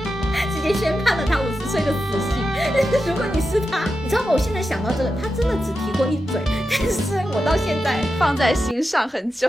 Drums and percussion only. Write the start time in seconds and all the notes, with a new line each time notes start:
0.04 snare, ride
0.23 kick, snare, ride
0.57 snare, ride
0.74 snare, ride
1.08 snare, ride
1.26 kick, ride
1.60 snare, ride
1.78 snare, ride
2.12 snare, ride
2.30 kick, snare, ride
2.64 snare, ride
2.83 snare, ride
3.16 snare, ride
3.34 kick, snare, ride
3.67 snare, ride
3.86 snare, ride
4.19 snare, ride
4.38 kick, snare, ride
4.71 snare, ride
4.89 snare, ride
5.23 snare, ride
5.42 kick, snare, ride
5.76 snare, ride
5.94 snare, ride
6.28 snare, ride
6.46 kick, ride
6.80 snare, ride
6.98 snare, ride
7.32 snare, ride
7.51 kick, ride
7.85 snare, ride
8.03 snare, ride
8.37 snare, ride
8.55 kick, snare, ride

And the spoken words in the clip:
直接宣判了他五十岁的死刑。如果你是他，你知道吗？我现在想到这个，他真的只提过一嘴，但是我到现在放在心上很久。